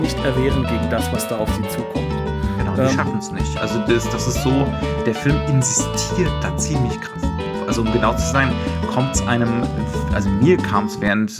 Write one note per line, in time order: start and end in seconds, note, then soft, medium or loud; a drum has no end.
0.00 0.33 B1 medium
0.00 0.18 G3 medium
0.00 0.30 B3 medium
0.00 0.18 G4 medium
0.00 0.18 B4 medium
0.00 snare medium
0.00 closed hi-hat medium
0.00 low conga soft
0.04 0.18 C#5 medium
0.11 low conga medium
0.18 0.50 B3 medium
0.18 0.35 A4 medium
0.18 0.49 B4 medium
0.18 0.48 D5 loud
0.18 closed hi-hat medium
0.18 high conga loud
0.18 low agogo medium
0.35 0.50 B1 medium
0.35 0.63 A3 medium
0.35 0.66 B4 medium
0.35 snare soft
0.35 closed hi-hat medium
0.35 low agogo medium
0.42 low conga medium
0.49 0.96 E2 medium
0.49 0.66 B4 medium
0.49 0.64 D5 medium
0.49 kick medium
0.49 closed hi-hat medium
0.49 high conga medium
0.53 0.67 B3 medium
0.58 low conga soft
0.64 0.97 B3 medium
0.64 0.98 A4 medium
0.64 0.97 C#5 medium
0.64 0.95 E5 loud
0.64 closed hi-hat soft
0.64 low agogo medium
0.75 low conga medium
0.82 1.11 B3 medium
0.82 closed hi-hat medium
0.82 high conga medium
0.98 1.14 E2 medium
0.98 1.14 B3 medium
0.98 1.14 B4 medium
0.98 1.15 B4 medium
0.98 1.13 F#5 loud
0.98 snare medium
0.98 closed hi-hat medium
0.98 low agogo medium
1.15 1.43 A3 medium
1.15 1.45 B3 medium
1.15 1.46 C#5 medium
1.15 1.48 E5 medium
1.15 closed hi-hat medium
1.15 high conga medium
1.15 low agogo medium
1.32 closed hi-hat medium
1.39 low conga medium
1.47 1.62 G2 medium
1.47 1.54 B3 medium
1.47 1.76 C#4 medium
1.47 1.77 A4 medium
1.47 1.54 D5 medium
1.47 kick medium
1.47 closed hi-hat medium
1.47 high conga medium
1.47 low conga soft
1.47 low agogo medium
1.51 1.56 B4 medium
1.63 1.93 G3 medium
1.63 1.94 A4 medium
1.63 1.94 C#5 medium
1.63 closed hi-hat soft
1.71 low conga medium
1.78 closed hi-hat soft
1.78 high conga medium
1.78 low agogo medium
1.95 2.25 D2 medium
1.95 2.87 G3 medium
1.95 2.23 B3 medium
1.95 2.88 G4 medium
1.95 2.87 B4 medium
1.95 snare medium
1.95 closed hi-hat medium
2.03 low conga medium
2.11 2.26 A4 medium
2.11 closed hi-hat soft
2.11 high conga medium
2.11 low agogo medium
2.25 2.42 D2 medium
2.25 2.55 A3 medium
2.25 2.57 B4 medium
2.25 closed hi-hat soft
2.25 low conga soft
2.25 low agogo medium
2.43 2.88 G2 medium
2.43 kick medium
2.43 closed hi-hat medium
2.43 high conga medium
2.58 2.89 A4 medium
2.58 kick medium
2.58 closed hi-hat soft
2.58 low agogo medium
2.68 low conga medium
2.75 3.03 B3 medium
2.75 closed hi-hat medium
2.75 high conga medium
2.91 3.06 G2 medium
2.91 3.06 A4 medium
2.91 snare medium
2.91 closed hi-hat medium
2.91 low conga soft
2.91 low agogo medium
2.98 low conga medium
3.05 3.35 A3 medium
3.05 3.37 G4 medium
3.05 closed hi-hat soft
3.05 high conga medium
3.05 low agogo medium
3.15 low conga soft
3.24 closed hi-hat soft
3.31 low conga medium
3.38 3.54 D2 medium
3.38 3.67 D4 medium
3.38 3.69 A4 medium
3.38 kick medium
3.38 closed hi-hat medium
3.38 high conga loud
3.38 low agogo medium
3.48 low conga soft
3.56 3.86 A3 medium
3.56 3.85 C#5 medium
3.56 3.86 E5 medium
3.56 closed hi-hat medium
3.63 low conga medium
3.70 4.01 B4 medium
3.70 closed hi-hat medium
3.70 high conga medium
3.70 low agogo medium
3.80 low conga soft
3.86 4.17 A1 loud
3.86 4.03 A4 medium
3.86 4.03 D5 medium
3.86 muted steel-string acoustic guitar stroke medium
3.86 snare medium
3.86 closed hi-hat medium
3.86 low conga soft
3.92 4.04 A3 medium
3.96 low conga medium
4.02 4.34 A3 medium
4.02 4.17 A4 medium
4.02 4.34 B4 medium
4.02 4.34 D5 medium
4.02 closed hi-hat soft
4.02 high conga medium
4.02 low agogo medium
4.17 4.34 A1 medium
4.17 4.48 A3 medium
4.17 muted clean electric guitar stroke medium
4.17 snare soft
4.17 closed hi-hat medium
4.17 low agogo medium
4.28 low conga medium
4.35 4.80 D2 medium
4.35 4.74 D4 medium
4.35 4.73 D5 medium
4.35 4.72 F#5 medium
4.35 kick medium
4.35 closed hi-hat medium
4.35 high conga medium
4.44 low conga soft
4.49 4.81 A4 medium
4.49 closed hi-hat soft
4.49 low agogo medium
4.60 low conga medium
4.66 4.95 B3 medium
4.66 closed hi-hat soft
4.66 high conga medium
4.73 4.81 E5 medium
4.77 4.97 D2 medium
4.77 4.83 C#4 medium
4.82 5.14 A3 medium
4.82 4.96 A4 medium
4.82 5.13 A4 medium
4.82 5.14 D5 medium
4.82 snare medium
4.82 closed hi-hat medium
4.82 low agogo medium
4.90 low conga medium
4.97 5.27 A3 medium
4.97 5.28 A4 medium
4.97 closed hi-hat soft
4.97 low agogo medium
5.15 5.34 D4 medium
5.15 5.20 D5 medium
5.15 5.20 F#5 loud
5.15 closed hi-hat soft
5.22 low conga medium
5.29 5.46 D2 loud
5.29 5.64 A3 medium
5.29 5.59 D4 medium
5.29 5.60 A4 medium
5.29 5.62 E5 medium
5.29 kick medium
5.29 closed hi-hat medium
5.29 high conga medium
5.29 low agogo medium
5.37 low conga soft
5.47 closed hi-hat soft
5.53 low conga medium
5.61 5.93 B4 medium
5.61 closed hi-hat soft
5.61 high conga medium
5.61 low agogo medium
5.72 low conga soft
5.77 6.09 A1 medium
5.77 6.24 A3 medium
5.77 6.06 B3 medium
5.77 6.24 A4 medium
5.77 6.24 D5 medium
5.77 snare medium
5.77 closed hi-hat medium
5.77 low conga soft
5.86 low conga medium
5.94 6.09 A4 medium
5.94 closed hi-hat soft
5.94 high conga medium
5.94 low agogo medium
6.09 6.25 A1 medium
6.09 6.39 A3 medium
6.09 6.41 B4 medium
6.09 closed hi-hat medium
6.09 low agogo medium
6.18 low conga medium
6.26 6.72 D2 medium
6.26 6.88 A3 medium
6.26 6.87 A4 medium
6.26 6.86 D5 medium
6.26 kick medium
6.26 closed hi-hat medium
6.26 high conga medium
6.34 low conga soft
6.43 closed hi-hat medium
6.43 low agogo medium
6.50 low conga medium
6.58 6.87 B3 medium
6.58 closed hi-hat medium
6.58 high conga medium
6.74 6.89 D2 loud
6.74 6.90 F#4 medium
6.74 snare medium
6.74 closed hi-hat medium
6.74 low agogo medium
6.83 low conga medium
6.90 7.19 A3 medium
6.90 7.21 A4 medium
6.90 closed hi-hat soft
6.90 low agogo medium
7.08 closed hi-hat soft
7.15 low conga medium
7.22 7.38 E2 loud
7.22 7.51 C#4 medium
7.22 7.53 A4 medium
7.22 kick medium
7.22 closed hi-hat medium
7.22 high conga medium
7.22 low agogo medium
7.31 low conga soft
7.39 7.70 G3 medium
7.39 7.69 G4 medium
7.39 7.70 B4 medium
7.39 closed hi-hat soft
7.46 low conga medium
7.54 7.85 B4 medium
7.54 closed hi-hat soft
7.54 high conga medium
7.54 low agogo medium
7.63 low conga soft
7.70 8.01 B1 medium
7.70 7.99 B3 medium
7.70 7.80 B3 medium
7.70 7.76 B4 medium
7.70 7.75 D5 medium
7.70 snare medium
7.70 closed hi-hat medium
7.70 low conga soft
7.78 low conga medium
7.86 8.02 A4 medium
7.86 8.16 C#5 medium
7.86 8.16 E5 loud
7.86 closed hi-hat soft
7.86 high conga medium
7.86 low agogo medium
7.90 8.18 B3 medium
8.02 8.17 B1 medium
8.02 8.31 A3 medium
8.02 8.33 E5 medium
8.02 snare soft
8.02 closed hi-hat soft
8.02 low agogo medium
8.11 low conga medium
8.18 8.64 E2 loud
8.18 8.34 B3 medium
8.18 8.34 B4 medium
8.18 8.35 E5 medium
8.18 kick medium
8.18 closed hi-hat medium
8.18 high conga medium
8.27 low conga soft
8.34 8.42 D4 medium
8.34 8.65 A4 medium
8.34 8.42 D5 medium
8.34 8.42 F#5 medium
8.34 closed hi-hat soft
8.34 low agogo medium
8.42 8.53 C#4 medium
8.42 8.50 C#5 medium
8.42 8.52 E5 loud
8.42 low conga medium
8.50 8.79 B3 medium
8.50 8.99 B3 loud
8.50 8.95 B4 medium
8.50 9.00 D5 loud
8.50 closed hi-hat medium
8.50 high conga medium
8.67 8.82 E2 medium
8.67 snare medium
8.67 closed hi-hat medium
8.67 low agogo medium
8.75 low conga medium
8.82 9.11 A3 medium
8.82 9.13 B4 medium
8.82 closed hi-hat medium
8.82 high conga loud
8.82 low agogo medium
8.99 9.13 C#4 medium
8.99 9.14 C#5 medium
8.99 9.16 E5 loud
8.99 closed hi-hat medium
9.07 low conga medium
9.14 9.30 G2 loud
9.14 9.43 C#3 medium
9.14 10.70 B3 medium
9.14 10.71 B4 medium
9.14 10.72 D5 medium
9.14 kick medium
9.14 closed hi-hat medium
9.14 high conga medium
9.14 low agogo medium
9.31 closed hi-hat medium
9.31 low conga soft
9.39 low conga medium
9.46 9.77 G4 medium
9.46 closed hi-hat soft
9.46 high conga medium
9.46 low agogo medium
9.62 9.92 D2 medium
9.62 9.90 B3 medium
9.62 snare medium
9.62 closed hi-hat medium
9.70 low conga medium
9.78 closed hi-hat soft
9.78 high conga medium
9.78 low agogo medium
9.94 10.09 D2 medium
9.94 10.22 A3 medium
9.94 10.24 B4 medium
9.94 closed hi-hat medium
9.94 low agogo medium
10.02 low conga medium
10.10 10.55 G2 medium
10.10 kick medium
10.10 closed hi-hat medium
10.10 high conga medium
10.10 low conga soft
10.26 10.57 A4 medium
10.26 kick medium
10.26 closed hi-hat soft
10.26 low agogo medium
10.34 low conga medium
10.42 10.71 B3 medium
10.42 closed hi-hat soft
10.42 high conga medium
10.56 10.72 G2 medium
10.56 10.74 A4 medium
10.56 snare loud
10.56 closed hi-hat medium
10.60 low agogo medium
10.66 low conga medium
10.74 11.03 A3 medium
10.74 11.05 G4 medium
10.74 closed hi-hat soft
10.74 high conga medium
10.74 low agogo medium
10.91 closed hi-hat soft
10.98 low conga medium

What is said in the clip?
nicht erwehren gegen das, was da auf sie zukommt. Genau, die ähm, schaffen es nicht. Also das, das ist so, der Film insistiert da ziemlich krass drauf. Also um genau zu sein, kommt es einem, also mir kam es während,